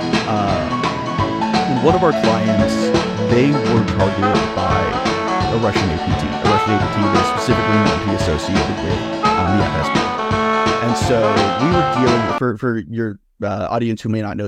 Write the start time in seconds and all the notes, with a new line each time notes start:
Already playing: G#3 B3 E4
0.00 E2 B2 E3 G#3 B3, muted upright bass stroke, ride
0.11 G#1 E2 C#3 E3 G#3 B3 E4, snare, ride
0.34 E2 C#3 E3 G#3 B3 E4, muted upright bass stroke, ride
0.46 E1 E2 B2 E3 G#3 B3 E4, kick, ride
0.70 E2 B2 E3 G#3 B3 E4 C#6, muted upright bass stroke, ride
0.82 E1 E2 C#3 E3 G#3 B3 E4 B5, snare, ride
1.05 E2 C#3 E3 G#3 B3 E4 C#6, muted upright bass stroke, ride
1.17 A1 A2 E3 A3 C#4 E4 B5, kick, ride
1.40 A2 E3 A3 C#4 E4 A5, muted upright bass stroke, ride
1.53 C#2 A2 E3 F#3 A3 C#4 E4 F#5, snare, ride
1.76 A2 F#3 A3 C#4 E4 A5, muted upright bass stroke, ride
1.89 E2 A2 E3 A3 C#4 E4 F#5, kick, ride
2.10 A2 E3 A3 C#4 E4 E5, muted upright bass stroke, ride
2.23 F#2 A2 E3 F#3 A3 C#4 E4 C#5, snare, ride
2.45 A2 F#3 A3 C#4 E4 E5, ride
2.57 E2 A2 E3 A3 C#4 E4 C#5, kick, ride
2.79 A2 E3 A3 C#4 E4 B4, muted upright bass stroke, snare, ride
2.93 C#2 A2 E3 F#3 A3 C#4 E4 A4, kick, snare, ride
3.15 A2 F#3 A3 C#4 E4 B4, muted upright bass stroke, ride
3.28 A1 A2 E3 A3 C#4 E4 A4, kick, ride
3.51 A2 E3 A3 C#4 E4 A4, muted upright bass stroke, ride
3.64 A1 A2 E3 F#3 A3 C#4, snare
3.68 E4
3.76 mid tom
3.86 A2 F#3 A3 C#4 E4, muted upright bass stroke, floor tom
3.99 A1 A2 E3 A3 C#4 E4 C#5 E5 A5, kick, crash
4.21 A3 C4 C#4 E4 C#5 E5 A5, muted upright bass stroke, ride
4.34 C#2 E3 A3 C#4 E4 C#5 E5 A5, snare, ride
4.56 A3 C4 C#4 E4 C#5 E5 A5, muted upright bass stroke, snare, ride
4.69 E2 A2 E3 A3 C#4 E4 E5 F#5, kick, ride
4.92 A3 C4 C#4 E4 C#5 E5 B5, ride
5.05 F#2 E3 A3 C#4 E4 C#5 E5 A5, kick, snare, ride
5.26 F#3 A3 C#4 E4 C#5 E5 A5, muted upright bass stroke, ride
5.40 D2 D3 A3 D4 F#4 D5 F#5 A5, kick, ride
5.62 A3 D4 F#4 D5 F#5 A5, muted upright bass stroke, ride
5.75 F#2 D3 A3 D4 F#4 D5 F#5 A5, snare, ride
5.97 A3 D4 F#4 D5 F#5 A5, ride
6.10 D2 D3 A3 D4 F#4 D5 F#5 A5, kick, ride
6.32 A3 D4 F#4 D5 F#5 A5, ride
6.45 G#1 D3 A3 D4 F#4 A4 D5 F#5 A5, kick, snare, ride
6.67 A3 D4 F#4 D5 F#5 A5, muted upright bass stroke, ride
6.79 A1 A2 E3 A3 C#4 E4 C#5 E5 A5, kick, ride
6.83 E4
7.01 C#4 E4 C#5 E5 A5, ride
7.06 A3
7.14 C#2 E3 A3 B3 C#4 E4 C#5 E5 A5, snare, ride
7.37 A3 C#4 E4 C#5 E5 A5, muted upright bass stroke, ride
7.42 A3
7.49 E2 A2 E3 A3 C#4 E4 C#5 E5 A5, kick, ride
7.71 E4 C#5 E5 A5, muted upright bass stroke, ride
7.75 A3 C#4
7.84 F#2 E3 A3 C#5 E5 A5, kick, snare, ride
7.88 C#4 E4
8.06 A3 C#4 E4 C#5 E5 A5, muted upright bass stroke, ride
8.19 E2 A2 E3 A3 C#4 E4 C#5 E5 A5, kick, ride
8.41 C#4 E4 C#5 E5 A5, muted upright bass stroke, ride
8.46 A3
8.54 C#2 E3 A3 C#4 C#5 E5 F#5, snare, ride
8.58 E4
8.76 A3 C#4 E4 C#5 E5 A5, muted upright bass stroke, ride
8.89 A1 A2 E3 A3 C#4 C#5 E5 A5, kick, ride
8.94 E4
9.10 E4 C#5 E5 A5, ride
9.14 A3 C#4
9.23 C#2 E3 A3 C#4 A4 C#5 E5 B5, snare, ride
9.28 E4
9.46 E4 F#4 C#5 E5 G5, muted upright bass stroke, ride
9.50 A3 C#4
9.59 D2 D3 A3 E4 D5 F#5 A5, kick, ride
9.63 D4 F#4
9.81 C#4 D4 F#4 D5 F#5 A5, ride
9.86 A3
9.95 F#2 D3 A3 B3 D5 F#5 A5, snare, ride
9.99 D4 F#4
10.17 A3 D4 F#4 D5 A5, muted upright bass stroke, ride
10.22 A3
10.30 A2 D3 A3 D4 F#4 D5 F#5 A5, kick, ride
10.52 D4 F#4 D5 F#5 A5, muted upright bass stroke, ride
10.57 A3
10.66 B2 D3 A3 D4 F#4 D5 F#5 A5, kick, snare, ride
10.86 A3 D4 F#4 D5 F#5 A5, muted upright bass stroke, ride
11.01 D2 D3 A3 C4 F4 D5 F5 A5, kick, ride
11.22 A3 C4 F4 D5 F5 A5, muted upright bass stroke, ride
11.34 F2 D3 A3 C4 F4 D5, snare, ride
11.38 F5 A5
11.58 A3 C4 D4 F4 D5 F5 A5, snare, ride
11.69 D2 D3 A3 C4 F4 D5 F5, kick, ride
11.73 C4 A5
11.92 A3 C4 F4 D5 F5 A5, ride
11.96 D4
12.05 G#1 D3 A3 C4 E4 F4 D5 F5 A5, kick, snare, ride
12.28 A3 C4 D4 F4 D5 F5 A5, ride